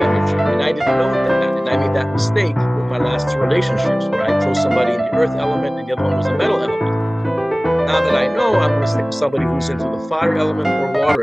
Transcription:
0.00 0.38 G1 medium
0.00 0.38 G2 medium
0.00 0.34 D4 medium
0.00 0.35 F4 medium
0.00 0.37 A4 loud
0.39 0.46 E5 medium
0.45 0.69 F3 soft
0.45 0.68 A3 soft
0.45 0.70 B3 soft
0.45 0.79 A4 medium
0.45 0.79 B4 medium
0.45 0.80 D5 medium
0.80 0.88 F5 medium
0.86 1.23 C2 medium
0.86 1.23 C3 medium
0.86 1.14 G4 medium
0.86 1.14 C5 medium
0.86 1.15 E5 medium
1.13 1.29 D5 medium
1.28 1.52 E3 soft
1.28 1.53 G3 soft
1.28 1.53 C4 medium
1.28 1.69 E4 medium
1.28 1.70 G4 medium
1.28 1.71 C5 medium
1.71 2.08 G1 medium
1.71 2.07 G2 medium
1.71 3.24 G4 medium
1.71 3.23 C5 soft
1.71 3.27 E5 medium
2.14 2.46 A1 medium
2.14 2.47 A2 medium
2.56 2.88 B1 medium
2.56 2.88 B2 medium
3.00 3.31 D2 medium
3.00 3.32 D3 medium
3.00 3.14 B4 medium
3.13 3.27 D5 medium
3.27 3.56 C5 medium
3.41 3.78 C2 medium
3.41 3.78 C3 medium
3.55 3.69 B4 medium
3.69 3.77 C5 medium
3.78 3.85 E5 medium
3.84 4.07 E3 soft
3.84 4.08 G3 soft
3.84 4.08 C4 soft
3.84 4.12 D5 medium
4.12 4.20 C5 medium
4.20 4.27 E5 medium
4.27 4.63 G1 medium
4.27 4.63 G2 medium
4.27 4.41 D5 medium
4.41 4.55 F5 medium
4.57 4.70 E5 medium
4.70 4.93 F3 soft
4.70 4.93 A3 soft
4.70 4.94 B3 soft
4.70 4.84 F5 medium
4.84 4.98 D5 medium
4.99 5.12 E5 medium
5.12 5.48 C2 medium
5.12 5.49 C3 medium
5.12 5.40 E5 medium
5.42 6.12 G5 medium
5.54 5.78 E3 soft
5.54 5.78 C4 soft
5.97 6.33 G1 medium
5.97 6.33 G2 medium
6.11 6.25 E5 medium
6.25 6.32 C5 medium
6.34 6.40 A4 soft
6.41 6.64 E3 soft
6.41 6.64 C4 soft
6.41 6.68 G4 medium
6.68 7.25 A4 medium
6.81 7.17 A1 medium
6.81 7.17 A2 medium
7.25 7.48 E3 soft
7.25 7.48 C4 soft
7.25 7.49 E4 soft
7.25 7.38 B4 medium
7.38 7.52 G4 medium
7.51 7.66 A4 medium
7.64 8.01 E2 medium
7.64 8.01 E3 medium
7.64 7.80 B4 medium
7.79 7.93 D5 medium
7.93 8.09 C5 loud
8.09 8.33 G#3 soft
8.09 8.33 B3 soft
8.09 8.33 E4 soft
8.09 8.37 D5 medium
8.38 8.45 C5 medium
8.48 8.53 B4 medium
8.52 8.88 A1 medium
8.52 8.88 A2 medium
8.52 8.66 C5 medium
8.68 8.81 D5 medium
8.82 9.66 E5 medium
8.94 9.18 A3 soft
8.94 9.17 C4 soft
8.94 9.18 E4 soft
9.37 9.73 E2 medium
9.37 9.73 E3 medium
9.79 10.02 A3 soft
9.79 10.03 C4 soft
9.79 10.03 E4 medium
10.21 10.57 G#1 medium
10.21 10.58 G#2 medium
10.65 10.88 F#3 soft
10.65 10.88 C4 soft
10.65 10.88 G#4 soft
10.65 10.92 F5 medium
10.95 11.01 D#5 medium
11.03 11.08 F#5 medium
11.08 11.15 G1 medium
11.08 11.15 G2 medium
11.08 11.15 F5 loud

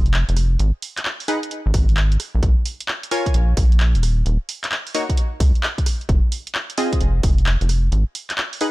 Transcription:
0.00 0.24 F1 medium
0.00 0.59 C4 medium
0.00 0.59 F4 medium
0.00 0.59 G#4 medium
0.00 0.59 D#5 loud
0.06 closed hi-hat soft
0.14 clap loud
0.29 0.57 F1 medium
0.29 closed hi-hat medium
0.37 cross-stick soft
0.37 open hi-hat loud
0.59 0.71 G#1 loud
0.59 closed hi-hat medium
0.82 open hi-hat loud
0.97 clap medium
0.97 closed hi-hat medium
1.05 clap loud
1.20 open hi-hat medium
1.28 1.38 D#4 medium
1.28 1.38 G#4 medium
1.28 1.38 B4 medium
1.28 1.38 F#5 medium
1.28 open hi-hat loud
1.43 closed hi-hat medium
1.51 closed hi-hat medium
1.66 1.72 G#1 medium
1.74 2.17 G#1 medium
1.74 kick loud
1.74 open hi-hat loud
1.89 closed hi-hat soft
1.97 clap loud
2.12 closed hi-hat medium
2.20 cross-stick soft
2.20 open hi-hat loud
2.35 2.41 A#1 medium
2.43 2.55 A#1 medium
2.43 kick loud
2.43 closed hi-hat medium
2.65 open hi-hat loud
2.80 closed hi-hat medium
2.88 clap loud
3.03 closed hi-hat medium
3.11 4.02 F4 medium
3.11 4.02 A#4 medium
3.11 4.02 C#5 medium
3.11 4.02 G#5 loud
3.11 open hi-hat loud
3.26 kick medium
3.26 closed hi-hat medium
3.34 3.54 A#1 medium
3.34 closed hi-hat medium
3.57 3.96 A#1 medium
3.57 kick loud
3.57 open hi-hat loud
3.72 closed hi-hat soft
3.80 clap loud
3.95 4.23 D#1 medium
3.95 closed hi-hat medium
4.03 cross-stick soft
4.03 open hi-hat loud
4.26 4.38 D#1 medium
4.26 closed hi-hat medium
4.49 open hi-hat loud
4.64 clap medium
4.64 closed hi-hat medium
4.72 clap loud
4.87 open hi-hat medium
4.95 5.05 A#3 medium
4.95 5.05 D#4 medium
4.95 5.05 F#4 medium
4.95 5.05 C#5 medium
4.95 open hi-hat loud
5.09 kick medium
5.09 closed hi-hat medium
5.17 closed hi-hat medium
5.40 5.52 C#2 medium
5.40 kick loud
5.40 open hi-hat loud
5.55 closed hi-hat soft
5.63 clap loud
5.78 kick medium
5.78 closed hi-hat medium
5.86 cross-stick soft
5.86 open hi-hat loud
6.01 closed hi-hat soft
6.09 6.21 F1 medium
6.09 kick loud
6.09 closed hi-hat medium
6.32 open hi-hat loud
6.47 closed hi-hat medium
6.55 clap loud
6.70 closed hi-hat medium
6.78 7.91 C4 medium
6.78 7.91 F4 medium
6.78 7.91 G#4 medium
6.78 7.91 D#5 loud
6.78 open hi-hat loud
6.93 kick medium
6.93 closed hi-hat medium
7.01 7.20 F1 medium
7.01 closed hi-hat medium
7.23 7.57 F1 medium
7.23 kick loud
7.23 open hi-hat loud
7.38 closed hi-hat soft
7.46 clap loud
7.61 7.90 F1 medium
7.61 closed hi-hat medium
7.69 cross-stick soft
7.69 open hi-hat loud
7.92 8.04 G#1 loud
7.92 closed hi-hat medium
8.15 open hi-hat loud
8.30 clap medium
8.30 closed hi-hat medium
8.38 clap loud
8.53 open hi-hat medium
8.61 8.71 D#4 medium
8.61 8.71 G#4 medium
8.61 8.71 B4 medium
8.61 8.71 F#5 medium
8.61 open hi-hat loud

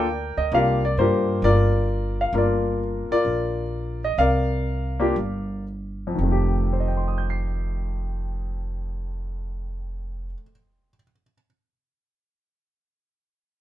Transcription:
0.00 0.33 D2 medium
0.00 0.50 A#4 medium
0.00 0.50 D5 medium
0.00 0.40 G5 loud
0.37 0.51 D2 medium
0.37 0.51 D#5 medium
0.52 0.94 C2 medium
0.52 0.80 A#3 medium
0.52 0.80 D4 soft
0.52 0.80 F4 soft
0.52 0.80 G4 medium
0.52 0.82 F5 medium
0.56 0.99 A#4 medium
0.56 0.83 D5 medium
0.85 0.97 D5 medium
0.97 1.39 G2 medium
0.97 1.68 A#3 medium
0.97 1.68 D4 medium
0.97 1.43 F4 medium
0.97 1.85 G4 medium
0.97 1.43 A#4 medium
0.97 1.40 C5 medium
1.42 2.29 G1 medium
1.42 2.30 F4 medium
1.42 2.30 A#4 medium
1.42 2.21 D5 medium
2.21 2.33 F5 medium
2.33 3.05 G1 medium
2.33 3.62 A#3 soft
2.33 3.62 D4 soft
2.33 2.36 F4 soft
2.33 3.10 A#4 medium
2.38 3.10 F4 medium
2.38 2.78 D5 medium
3.09 4.00 F4 medium
3.09 4.00 A#4 medium
3.09 4.06 D5 medium
3.09 muted upright bass stroke soft
3.25 4.14 A#1 medium
4.04 4.18 D#5 medium
4.18 5.11 C2 medium
4.18 5.63 A#4 medium
4.18 5.63 D5 medium
4.18 5.63 F5 medium
5.00 5.14 A#3 medium
5.00 5.14 D4 medium
5.00 5.15 F4 medium
5.00 5.15 G4 medium
5.16 6.15 G1 medium
6.07 10.26 F2 soft
6.15 10.33 F1 medium
6.15 10.34 D#3 soft
6.23 10.42 A3 soft
6.32 10.51 G4 medium
6.73 10.88 C5 soft
6.80 10.95 D#5 soft
6.88 11.03 G5 soft
6.97 11.12 C6 soft
7.08 11.23 D#6 soft
7.18 11.33 G6 soft
7.30 11.45 C7 soft

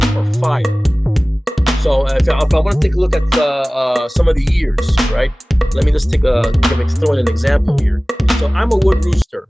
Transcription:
0.00 0.35 G#2 loud
0.00 snare loud
0.00 clap loud
0.00 closed hi-hat medium
0.34 0.61 B2 loud
0.34 closed hi-hat medium
0.44 closed hi-hat medium
0.59 0.84 G#2 loud
0.65 cross-stick medium
0.65 closed hi-hat medium
0.85 1.05 G#1 loud
0.85 kick loud
0.85 closed hi-hat medium
1.06 1.16 G#2 loud
1.16 1.36 G#1 loud
1.16 kick medium
1.16 closed hi-hat medium
1.47 cross-stick medium
1.47 closed hi-hat medium
1.58 2.00 G#1 loud
1.58 kick loud
1.67 snare loud
1.67 clap loud
1.67 closed hi-hat medium
1.99 2.19 G1 loud
2.09 closed hi-hat medium
2.20 2.50 G#1 loud
2.20 kick loud
2.30 cross-stick medium
2.41 closed hi-hat medium
2.51 2.73 G#1 loud
2.51 kick loud
2.51 closed hi-hat medium
2.71 2.81 D#3 loud
2.71 closed hi-hat medium
2.82 3.34 G#1 loud
2.82 kick loud
2.82 closed hi-hat medium
3.13 cross-stick medium
3.13 closed hi-hat medium
3.33 snare loud
3.33 clap loud
3.33 closed hi-hat medium
3.65 closed hi-hat medium
3.96 cross-stick medium
3.96 closed hi-hat medium
4.16 4.36 D#1 loud
4.16 kick loud
4.16 closed hi-hat medium
4.37 4.47 D#1 loud
4.47 4.80 D#1 loud
4.47 kick medium
4.47 closed hi-hat medium
4.78 4.88 D#2 loud
4.78 cross-stick loud
4.78 closed hi-hat medium
4.89 5.28 D#1 loud
4.89 kick loud
4.98 snare loud
4.98 clap loud
4.98 closed hi-hat medium
5.40 closed hi-hat medium
5.51 5.73 C#1 loud
5.51 kick loud
5.61 cross-stick medium
5.71 5.81 D#2 medium
5.71 closed hi-hat medium
5.82 6.04 D#1 loud
5.82 kick loud
5.82 closed hi-hat medium
6.02 6.12 D#2 loud
6.02 closed hi-hat medium
6.13 6.35 C#1 loud
6.13 kick medium
6.13 closed hi-hat medium
6.34 6.45 A#2 loud
6.44 6.54 C#1 loud
6.44 cross-stick medium
6.44 closed hi-hat medium
6.54 6.97 D#2 loud
6.54 kick loud
6.64 snare loud
6.64 clap loud
6.64 closed hi-hat medium
6.96 7.23 G2 loud
6.96 closed hi-hat medium
7.06 closed hi-hat medium
7.21 7.46 D#2 loud
7.27 cross-stick medium
7.27 closed hi-hat medium
7.47 7.67 C#2 loud
7.47 kick loud
7.47 closed hi-hat medium
7.68 7.78 C#3 loud
7.78 7.98 C#2 loud
7.78 kick medium
7.78 closed hi-hat medium
8.09 cross-stick medium
8.09 closed hi-hat medium
8.20 8.63 C#2 loud
8.20 kick loud
8.29 snare loud
8.29 clap loud
8.29 closed hi-hat medium
8.61 8.81 B1 loud
8.71 closed hi-hat medium
8.82 9.12 C#2 loud
8.82 kick loud
8.92 cross-stick medium
9.03 closed hi-hat medium
9.13 9.22 C#2 loud
9.13 kick loud
9.13 closed hi-hat medium

